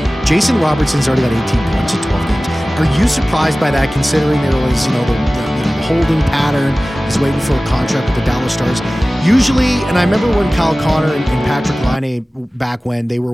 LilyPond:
<<
  \new Staff \with { instrumentName = "String machine" } { \time 4/4 \key d \major \tempo 4 = 160 r1 | r1 | r1 | r1 |
r1 | r1 | <b' d'' cis'''>4. <fis'' b''>2~ <fis'' b''>8 | <fis' cis'' cis'''>1 | }
  \new Staff \with { instrumentName = "Overdriven electric guitar" } { \time 4/4 \key d \major <e b e' g'>8 <e b e' g'>8 <e b e' g'>8 <e b e' g'>8 <e b e' g'>8 <e b e' g'>8 <e b e' g'>8 <e b e' g'>8 | <e b e' g'>8 <e b e' g'>8 <e b e' g'>8 <e b e' g'>8 <e b e' g'>8 <e b e' g'>8 <e b e' g'>8 <e b e' g'>8 | <a d' fis'>8 <a d' fis'>8 <a d' fis'>8 <a d' fis'>8 <a d' fis'>8 <a d' fis'>8 <a d' fis'>8 <a d' fis'>8 | <a d' fis'>8 <a d' fis'>8 <a d' fis'>8 <a d' fis'>8 <a d' fis'>8 <a d' fis'>8 <a d' fis'>8 <a d' fis'>8 |
<e a cis'>8 <e a cis'>8 <e a cis'>8 <e a cis'>8 <e a cis'>8 <e a cis'>8 <e a cis'>8 <e a cis'>8 | <e a cis'>8 <e a cis'>8 <e a cis'>8 <e a cis'>8 <e a cis'>8 <e a cis'>8 <e a cis'>8 <e a cis'>8 | <fis b d' fis'>4. <b d' g'>4. <b d'>4 | <a d' fis'>4. <a fis'>4. <a fis'>4 | }
  \new Staff \with { instrumentName = "Overdriven electric guitar" } { \time 4/4 \key d \major <e, b, e g b g'>8 <e, b, e g b g'>8 <e, b, e g b g'>8 <e, b, e g b g'>8 <e, b, e g b g'>8 <e, b, e g b g'>8 <e, b, e g b g'>8 <e, b, e g b g'>8 | <e, b, e g b g'>8 <e, b, e g b g'>8 <e, b, e g b g'>8 <e, b, e g b g'>8 <e, b, e g b g'>8 <e, b, e g b g'>8 <e, b, e g b g'>8 <e, b, e g b g'>8 | <d a d' fis'>8 <d a d' fis'>8 <d a d' fis'>8 <d a d' fis'>8 <d a d' fis'>8 <d a d' fis'>8 <d a d' fis'>8 <d a d' fis'>8 | <d a d' fis'>8 <d a d' fis'>8 <d a d' fis'>8 <d a d' fis'>8 <d a d' fis'>8 <d a d' fis'>8 <d a d' fis'>8 <d a d' fis'>8 |
<a, e a cis' e'>8 <a, e a cis' e'>8 <a, e a cis' e'>8 <a, e a cis' e'>8 <a, e a cis' e'>8 <a, e a cis' e'>8 <a, e a cis' e'>8 <a, e a cis' e'>8 | <a, e a cis' e'>8 <a, e a cis' e'>8 <a, e a cis' e'>8 <a, e a cis' e'>8 <a, e a cis' e'>8 <a, e a cis' e'>8 <a, e a cis' e'>8 <a, e a cis' e'>8 | b8 b8 d'8 g8 b'8 fis'8 g8 fis'8 | d8 d8 cis'8 fis'8 a'8 fis'8 d8 fis'8 | }
  \new Staff \with { instrumentName = "Fingered electric bass" } { \clef bass \time 4/4 \key d \major e,16 r16 b,,16 r16 e,8 r16 cis,8 r16 cis,4~ cis,16 g,16 | r16 e,8 e8. e,8 cis,16 r16 e,8 e,8 d,8 | d,16 r16 a,,16 r16 d,8 r16 cis,8 r16 cis,4~ cis,16 fis,16 | r16 d,8 d8. d,8 cis,16 r16 d,8 d,8 bes,,8 |
a,,16 r16 e,16 r16 a,,8 r16 fis,,8 r16 fis,,4~ fis,,16 cis,16 | r16 a,,8 a,8. a,,8 fis,,16 r16 a,,8 a,,8 bes,,8 | b,,8 r16 fis,16 r16 a,,16 g,,4 g,,8 r16 fis,,16 r16 cis,16 | d,8 r16 a,,8 d8 r16 b,8 r8 d,16 r16 d,8 | }
  \new DrumStaff \with { instrumentName = "Drums" } \drummode { \time 4/4 <hh bd>8 <hh bd>8 <hh sn tamb>8 hh8 <hh bd>8 hh8 <hh sn tamb>8 hh8 | <hh bd>8 <hh bd>16 sn16 <hh sn tamb>8 <hh bd>8 <hh bd>8 hh8 sn8 tomfh8 | <cymc hh bd>8 <hh bd>16 sn16 <hh sn tamb>8 hh8 <hh bd>8 hh8 <hh sn tamb>8 hh8 | <hh bd>8 <hh bd>8 <hh sn tamb>8 <hh bd>8 <hh bd>8 hh8 <hh sn tamb>8 hh8 |
<hh bd>8 <hh bd>16 sn16 <hh sn tamb>8 hh8 <hh bd>8 hh8 <hh sn tamb>8 hh8 | <hh bd>8 <hh bd>8 <hh sn tamb>8 <hh bd>8 <bd sn>4 sn8 sn8 | <cymc bd>8 hh8 <hh bd sn tamb>8 <hh bd>8 hh8 hh8 <hh sn tamb>8 <hh bd>8 | <hh bd>8 hh8 <hh bd sn tamb>8 hh8 <hh bd>8 hh8 <hh sn tamb>8 <hh bd>8 | }
>>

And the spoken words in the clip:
Jason Robertson's already got 18 points in 12 games. Are you surprised by that, considering there was you know the, the you know the holding pattern? He's waiting for a contract with the Dallas Stars. Usually, and I remember when Kyle Connor and, and Patrik Laine back when they were